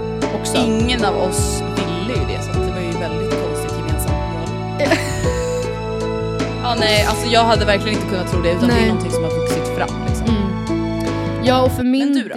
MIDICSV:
0, 0, Header, 1, 7, 480
1, 0, Start_track
1, 0, Tempo, 772201
1, 1579, Time_signature, 4, 2, 24, 8
1, 4934, Tempo, 783290
1, 7311, End_track
2, 0, Start_track
2, 0, Title_t, "String section"
2, 0, Program_c, 0, 48
2, 0, Note_on_c, 0, 74, 69
2, 0, Note_on_c, 0, 78, 63
2, 0, Note_on_c, 0, 88, 77
2, 3231, Note_off_c, 0, 88, 0
2, 3233, Note_off_c, 0, 74, 0
2, 3233, Note_off_c, 0, 78, 0
2, 3258, Note_on_c, 0, 71, 74
2, 3258, Note_on_c, 0, 76, 68
2, 3259, Note_on_c, 0, 88, 81
2, 5389, Note_off_c, 0, 76, 0
2, 5390, Note_off_c, 0, 88, 0
2, 5411, Note_on_c, 0, 78, 71
2, 5412, Note_on_c, 0, 86, 82
2, 6359, Note_off_c, 0, 78, 0
2, 6360, Note_off_c, 0, 86, 0
2, 6369, Note_on_c, 0, 81, 68
2, 6373, Note_on_c, 0, 85, 73
2, 7310, Note_off_c, 0, 71, 0
2, 7311, Note_off_c, 0, 81, 0
2, 7311, Note_off_c, 0, 85, 0
2, 7311, End_track
3, 0, Start_track
3, 0, Title_t, "Nylon-string guitar"
3, 0, Program_c, 1, 24
3, 0, Note_on_c, 1, 69, 84
3, 143, Note_off_c, 1, 69, 0
3, 150, Note_on_c, 1, 69, 81
3, 578, Note_off_c, 1, 69, 0
3, 586, Note_on_c, 1, 69, 61
3, 624, Note_off_c, 1, 69, 0
3, 634, Note_on_c, 1, 68, 80
3, 1590, Note_off_c, 1, 68, 0
3, 1593, Note_on_c, 1, 66, 74
3, 1656, Note_off_c, 1, 66, 0
3, 1832, Note_on_c, 1, 69, 78
3, 2760, Note_off_c, 1, 69, 0
3, 3265, Note_on_c, 1, 71, 80
3, 3485, Note_off_c, 1, 71, 0
3, 3507, Note_on_c, 1, 69, 90
3, 4222, Note_off_c, 1, 69, 0
3, 4224, Note_on_c, 1, 68, 97
3, 5427, Note_on_c, 1, 66, 75
3, 5451, Note_off_c, 1, 68, 0
3, 5664, Note_on_c, 1, 71, 82
3, 5665, Note_off_c, 1, 66, 0
3, 6592, Note_off_c, 1, 71, 0
3, 6622, Note_on_c, 1, 64, 76
3, 7311, Note_off_c, 1, 64, 0
3, 7311, End_track
4, 0, Start_track
4, 0, Title_t, "Grand piano"
4, 0, Program_c, 2, 0
4, 0, Control_c, 2, 64, 127
4, 0, Note_on_c, 2, 57, 57
4, 135, Note_on_c, 2, 64, 46
4, 137, Note_on_c, 2, 66, 43
4, 140, Note_on_c, 2, 74, 50
4, 604, Note_off_c, 2, 64, 0
4, 605, Note_off_c, 2, 66, 0
4, 607, Note_off_c, 2, 74, 0
4, 617, Note_on_c, 2, 64, 46
4, 620, Note_on_c, 2, 66, 45
4, 621, Note_on_c, 2, 74, 49
4, 1085, Note_off_c, 2, 64, 0
4, 1086, Note_off_c, 2, 66, 0
4, 1087, Note_off_c, 2, 74, 0
4, 1096, Note_on_c, 2, 64, 49
4, 1100, Note_on_c, 2, 66, 40
4, 1101, Note_on_c, 2, 74, 49
4, 1557, Note_off_c, 2, 57, 0
4, 1563, Note_off_c, 2, 64, 0
4, 1565, Note_off_c, 2, 66, 0
4, 1566, Note_off_c, 2, 74, 0
4, 1579, Note_on_c, 2, 57, 60
4, 2054, Note_on_c, 2, 64, 48
4, 2058, Note_on_c, 2, 66, 43
4, 2060, Note_on_c, 2, 74, 54
4, 2522, Note_off_c, 2, 64, 0
4, 2524, Note_off_c, 2, 66, 0
4, 2525, Note_off_c, 2, 74, 0
4, 2536, Note_on_c, 2, 64, 49
4, 2539, Note_on_c, 2, 66, 45
4, 2542, Note_on_c, 2, 74, 52
4, 3002, Note_off_c, 2, 64, 0
4, 3004, Note_off_c, 2, 66, 0
4, 3005, Note_off_c, 2, 74, 0
4, 3016, Note_on_c, 2, 64, 46
4, 3016, Note_on_c, 2, 66, 42
4, 3019, Note_on_c, 2, 74, 56
4, 3232, Note_off_c, 2, 57, 0
4, 3250, Note_off_c, 2, 64, 0
4, 3250, Note_off_c, 2, 66, 0
4, 3251, Note_off_c, 2, 74, 0
4, 3256, Note_on_c, 2, 57, 63
4, 3266, Control_c, 2, 64, 0
4, 3369, Control_c, 2, 64, 127
4, 3732, Note_on_c, 2, 64, 48
4, 3735, Note_on_c, 2, 69, 43
4, 3738, Note_on_c, 2, 71, 57
4, 4198, Note_off_c, 2, 64, 0
4, 4199, Note_off_c, 2, 69, 0
4, 4201, Note_off_c, 2, 71, 0
4, 4208, Note_on_c, 2, 64, 52
4, 4213, Note_on_c, 2, 71, 57
4, 4677, Note_off_c, 2, 64, 0
4, 4680, Note_off_c, 2, 71, 0
4, 4690, Note_on_c, 2, 64, 53
4, 4694, Note_on_c, 2, 71, 57
4, 5145, Note_off_c, 2, 57, 0
4, 5154, Note_off_c, 2, 64, 0
4, 5156, Note_off_c, 2, 71, 0
4, 5170, Note_on_c, 2, 57, 69
4, 5398, Note_off_c, 2, 57, 0
4, 5408, Note_on_c, 2, 57, 58
4, 5419, Control_c, 2, 64, 0
4, 5513, Control_c, 2, 64, 127
4, 5887, Note_on_c, 2, 62, 47
4, 5888, Note_on_c, 2, 66, 44
4, 5891, Note_on_c, 2, 71, 50
4, 6343, Note_off_c, 2, 57, 0
4, 6353, Note_off_c, 2, 62, 0
4, 6354, Note_off_c, 2, 66, 0
4, 6355, Note_off_c, 2, 71, 0
4, 6368, Note_on_c, 2, 57, 68
4, 6375, Control_c, 2, 64, 0
4, 6489, Control_c, 2, 64, 127
4, 6847, Note_on_c, 2, 69, 44
4, 6850, Note_on_c, 2, 71, 42
4, 6851, Note_on_c, 2, 73, 64
4, 7093, Note_on_c, 2, 78, 63
4, 7309, Note_off_c, 2, 57, 0
4, 7311, Note_off_c, 2, 69, 0
4, 7311, Note_off_c, 2, 71, 0
4, 7311, Note_off_c, 2, 73, 0
4, 7311, Note_off_c, 2, 78, 0
4, 7311, End_track
5, 0, Start_track
5, 0, Title_t, "Steel-string acoustic guitar"
5, 0, Program_c, 3, 25
5, 0, Note_on_c, 3, 45, 68
5, 134, Note_on_c, 3, 57, 55
5, 139, Note_on_c, 3, 62, 56
5, 142, Note_on_c, 3, 66, 61
5, 369, Note_off_c, 3, 62, 0
5, 377, Note_on_c, 3, 62, 54
5, 614, Note_off_c, 3, 62, 0
5, 615, Note_off_c, 3, 57, 0
5, 617, Note_off_c, 3, 66, 0
5, 618, Note_on_c, 3, 57, 56
5, 621, Note_on_c, 3, 62, 53
5, 624, Note_on_c, 3, 66, 61
5, 850, Note_off_c, 3, 66, 0
5, 858, Note_on_c, 3, 66, 55
5, 1096, Note_off_c, 3, 62, 0
5, 1097, Note_off_c, 3, 57, 0
5, 1099, Note_off_c, 3, 66, 0
5, 1100, Note_on_c, 3, 57, 52
5, 1103, Note_on_c, 3, 62, 54
5, 1107, Note_on_c, 3, 66, 57
5, 1580, Note_off_c, 3, 45, 0
5, 2052, Note_off_c, 3, 62, 0
5, 2054, Note_off_c, 3, 57, 0
5, 2056, Note_on_c, 3, 57, 59
5, 2057, Note_off_c, 3, 66, 0
5, 2060, Note_on_c, 3, 62, 60
5, 2064, Note_on_c, 3, 66, 67
5, 2287, Note_off_c, 3, 62, 0
5, 2294, Note_on_c, 3, 62, 58
5, 2529, Note_off_c, 3, 62, 0
5, 2530, Note_off_c, 3, 57, 0
5, 2533, Note_on_c, 3, 57, 59
5, 2534, Note_off_c, 3, 66, 0
5, 2537, Note_on_c, 3, 62, 53
5, 2541, Note_on_c, 3, 66, 62
5, 2767, Note_off_c, 3, 66, 0
5, 2775, Note_on_c, 3, 66, 56
5, 3009, Note_off_c, 3, 62, 0
5, 3010, Note_off_c, 3, 57, 0
5, 3013, Note_on_c, 3, 57, 55
5, 3014, Note_off_c, 3, 66, 0
5, 3016, Note_on_c, 3, 62, 53
5, 3021, Note_on_c, 3, 66, 57
5, 3253, Note_on_c, 3, 45, 68
5, 3305, Note_off_c, 3, 62, 0
5, 3307, Note_off_c, 3, 66, 0
5, 3488, Note_off_c, 3, 45, 0
5, 3495, Note_on_c, 3, 45, 77
5, 3970, Note_off_c, 3, 57, 0
5, 3972, Note_on_c, 3, 57, 63
5, 3976, Note_on_c, 3, 59, 61
5, 3980, Note_on_c, 3, 64, 66
5, 4211, Note_off_c, 3, 59, 0
5, 4213, Note_on_c, 3, 59, 59
5, 4446, Note_off_c, 3, 57, 0
5, 4453, Note_off_c, 3, 64, 0
5, 4453, Note_on_c, 3, 57, 55
5, 4454, Note_off_c, 3, 59, 0
5, 4456, Note_on_c, 3, 59, 63
5, 4460, Note_on_c, 3, 64, 67
5, 4687, Note_off_c, 3, 64, 0
5, 4695, Note_on_c, 3, 64, 60
5, 4926, Note_off_c, 3, 57, 0
5, 4934, Note_off_c, 3, 64, 0
5, 4934, Note_on_c, 3, 57, 59
5, 4935, Note_off_c, 3, 59, 0
5, 4937, Note_on_c, 3, 59, 55
5, 4941, Note_on_c, 3, 64, 65
5, 5402, Note_off_c, 3, 45, 0
5, 5410, Note_on_c, 3, 45, 70
5, 5458, Note_off_c, 3, 57, 0
5, 5462, Note_off_c, 3, 64, 0
5, 5888, Note_on_c, 3, 57, 61
5, 5889, Note_off_c, 3, 59, 0
5, 5891, Note_on_c, 3, 59, 63
5, 5895, Note_on_c, 3, 66, 69
5, 6120, Note_off_c, 3, 59, 0
5, 6127, Note_on_c, 3, 59, 58
5, 6368, Note_off_c, 3, 45, 0
5, 6416, Note_off_c, 3, 59, 0
5, 6419, Note_off_c, 3, 66, 0
5, 6610, Note_on_c, 3, 64, 55
5, 6847, Note_off_c, 3, 57, 0
5, 6850, Note_on_c, 3, 59, 51
5, 6854, Note_on_c, 3, 61, 51
5, 6855, Note_off_c, 3, 64, 0
5, 6857, Note_on_c, 3, 64, 61
5, 7311, Note_off_c, 3, 59, 0
5, 7311, Note_off_c, 3, 61, 0
5, 7311, Note_off_c, 3, 64, 0
5, 7311, End_track
6, 0, Start_track
6, 0, Title_t, "Fingered electric bass"
6, 0, Program_c, 4, 33
6, 16, Note_on_c, 4, 33, 74
6, 353, Note_off_c, 4, 33, 0
6, 376, Note_on_c, 4, 33, 82
6, 834, Note_off_c, 4, 33, 0
6, 858, Note_on_c, 4, 33, 76
6, 1315, Note_off_c, 4, 33, 0
6, 1339, Note_on_c, 4, 32, 81
6, 1562, Note_off_c, 4, 32, 0
6, 1578, Note_on_c, 4, 33, 91
6, 1913, Note_off_c, 4, 33, 0
6, 1939, Note_on_c, 4, 33, 80
6, 2274, Note_off_c, 4, 33, 0
6, 2299, Note_on_c, 4, 33, 80
6, 2753, Note_off_c, 4, 33, 0
6, 2779, Note_on_c, 4, 33, 91
6, 3002, Note_off_c, 4, 33, 0
6, 3018, Note_on_c, 4, 32, 88
6, 3241, Note_off_c, 4, 32, 0
6, 3256, Note_on_c, 4, 33, 92
6, 3830, Note_off_c, 4, 33, 0
6, 3855, Note_on_c, 4, 33, 86
6, 4189, Note_off_c, 4, 33, 0
6, 4214, Note_on_c, 4, 33, 93
6, 4670, Note_off_c, 4, 33, 0
6, 4695, Note_on_c, 4, 33, 87
6, 5147, Note_off_c, 4, 33, 0
6, 5169, Note_on_c, 4, 32, 79
6, 5393, Note_off_c, 4, 32, 0
6, 5409, Note_on_c, 4, 33, 90
6, 5745, Note_off_c, 4, 33, 0
6, 5772, Note_on_c, 4, 33, 79
6, 6105, Note_off_c, 4, 33, 0
6, 6129, Note_on_c, 4, 33, 88
6, 6352, Note_off_c, 4, 33, 0
6, 6367, Note_on_c, 4, 33, 94
6, 6592, Note_off_c, 4, 33, 0
6, 6610, Note_on_c, 4, 33, 83
6, 6835, Note_off_c, 4, 33, 0
6, 6852, Note_on_c, 4, 32, 82
6, 7077, Note_off_c, 4, 32, 0
6, 7096, Note_on_c, 4, 32, 78
6, 7311, Note_off_c, 4, 32, 0
6, 7311, End_track
7, 0, Start_track
7, 0, Title_t, "Drums"
7, 135, Note_on_c, 9, 42, 81
7, 138, Note_on_c, 9, 38, 92
7, 197, Note_off_c, 9, 42, 0
7, 201, Note_off_c, 9, 38, 0
7, 372, Note_on_c, 9, 42, 67
7, 434, Note_off_c, 9, 42, 0
7, 497, Note_on_c, 9, 42, 51
7, 498, Note_on_c, 9, 36, 74
7, 559, Note_off_c, 9, 42, 0
7, 560, Note_off_c, 9, 36, 0
7, 615, Note_on_c, 9, 42, 81
7, 677, Note_off_c, 9, 42, 0
7, 859, Note_on_c, 9, 36, 81
7, 859, Note_on_c, 9, 42, 59
7, 921, Note_off_c, 9, 42, 0
7, 922, Note_off_c, 9, 36, 0
7, 1100, Note_on_c, 9, 42, 91
7, 1101, Note_on_c, 9, 38, 97
7, 1162, Note_off_c, 9, 42, 0
7, 1163, Note_off_c, 9, 38, 0
7, 1339, Note_on_c, 9, 36, 74
7, 1340, Note_on_c, 9, 42, 57
7, 1401, Note_off_c, 9, 36, 0
7, 1402, Note_off_c, 9, 42, 0
7, 1578, Note_on_c, 9, 42, 70
7, 1579, Note_on_c, 9, 36, 90
7, 1640, Note_off_c, 9, 42, 0
7, 1641, Note_off_c, 9, 36, 0
7, 1814, Note_on_c, 9, 42, 60
7, 1876, Note_off_c, 9, 42, 0
7, 2057, Note_on_c, 9, 42, 87
7, 2061, Note_on_c, 9, 38, 92
7, 2120, Note_off_c, 9, 42, 0
7, 2124, Note_off_c, 9, 38, 0
7, 2292, Note_on_c, 9, 42, 71
7, 2354, Note_off_c, 9, 42, 0
7, 2416, Note_on_c, 9, 42, 49
7, 2417, Note_on_c, 9, 36, 81
7, 2478, Note_off_c, 9, 42, 0
7, 2480, Note_off_c, 9, 36, 0
7, 2534, Note_on_c, 9, 42, 87
7, 2536, Note_on_c, 9, 36, 84
7, 2596, Note_off_c, 9, 42, 0
7, 2599, Note_off_c, 9, 36, 0
7, 2775, Note_on_c, 9, 42, 60
7, 2837, Note_off_c, 9, 42, 0
7, 3019, Note_on_c, 9, 38, 100
7, 3019, Note_on_c, 9, 42, 88
7, 3081, Note_off_c, 9, 38, 0
7, 3081, Note_off_c, 9, 42, 0
7, 3257, Note_on_c, 9, 36, 90
7, 3258, Note_on_c, 9, 42, 58
7, 3319, Note_off_c, 9, 36, 0
7, 3320, Note_off_c, 9, 42, 0
7, 3497, Note_on_c, 9, 42, 67
7, 3559, Note_off_c, 9, 42, 0
7, 3732, Note_on_c, 9, 42, 63
7, 3794, Note_off_c, 9, 42, 0
7, 3974, Note_on_c, 9, 42, 91
7, 3978, Note_on_c, 9, 38, 101
7, 4036, Note_off_c, 9, 42, 0
7, 4040, Note_off_c, 9, 38, 0
7, 4210, Note_on_c, 9, 42, 70
7, 4272, Note_off_c, 9, 42, 0
7, 4334, Note_on_c, 9, 36, 75
7, 4335, Note_on_c, 9, 42, 52
7, 4396, Note_off_c, 9, 36, 0
7, 4397, Note_off_c, 9, 42, 0
7, 4449, Note_on_c, 9, 42, 86
7, 4511, Note_off_c, 9, 42, 0
7, 4693, Note_on_c, 9, 42, 59
7, 4694, Note_on_c, 9, 36, 81
7, 4755, Note_off_c, 9, 42, 0
7, 4756, Note_off_c, 9, 36, 0
7, 4935, Note_on_c, 9, 42, 93
7, 4936, Note_on_c, 9, 38, 96
7, 4997, Note_off_c, 9, 38, 0
7, 4997, Note_off_c, 9, 42, 0
7, 5170, Note_on_c, 9, 36, 77
7, 5170, Note_on_c, 9, 42, 55
7, 5231, Note_off_c, 9, 36, 0
7, 5232, Note_off_c, 9, 42, 0
7, 5409, Note_on_c, 9, 42, 71
7, 5410, Note_on_c, 9, 36, 96
7, 5470, Note_off_c, 9, 42, 0
7, 5471, Note_off_c, 9, 36, 0
7, 5647, Note_on_c, 9, 42, 60
7, 5708, Note_off_c, 9, 42, 0
7, 5771, Note_on_c, 9, 42, 44
7, 5832, Note_off_c, 9, 42, 0
7, 5889, Note_on_c, 9, 42, 83
7, 5893, Note_on_c, 9, 38, 98
7, 5950, Note_off_c, 9, 42, 0
7, 5954, Note_off_c, 9, 38, 0
7, 6126, Note_on_c, 9, 42, 73
7, 6187, Note_off_c, 9, 42, 0
7, 6248, Note_on_c, 9, 36, 79
7, 6248, Note_on_c, 9, 42, 48
7, 6251, Note_on_c, 9, 38, 33
7, 6309, Note_off_c, 9, 36, 0
7, 6309, Note_off_c, 9, 42, 0
7, 6313, Note_off_c, 9, 38, 0
7, 6364, Note_on_c, 9, 42, 90
7, 6366, Note_on_c, 9, 36, 82
7, 6425, Note_off_c, 9, 42, 0
7, 6428, Note_off_c, 9, 36, 0
7, 6608, Note_on_c, 9, 42, 65
7, 6669, Note_off_c, 9, 42, 0
7, 6853, Note_on_c, 9, 42, 89
7, 6854, Note_on_c, 9, 38, 56
7, 6914, Note_off_c, 9, 42, 0
7, 6915, Note_off_c, 9, 38, 0
7, 6972, Note_on_c, 9, 48, 56
7, 7033, Note_off_c, 9, 48, 0
7, 7095, Note_on_c, 9, 42, 54
7, 7095, Note_on_c, 9, 45, 77
7, 7156, Note_off_c, 9, 42, 0
7, 7156, Note_off_c, 9, 45, 0
7, 7214, Note_on_c, 9, 43, 86
7, 7275, Note_off_c, 9, 43, 0
7, 7311, End_track
0, 0, End_of_file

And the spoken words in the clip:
också. Ingen av oss ville ju det så det var ju väldigt konstigt gemensamt mål. ja nej alltså jag hade verkligen inte kunnat tro det utan det Nej. är någonting som har vuxit fram liksom. Mm. Ja, och för min du då?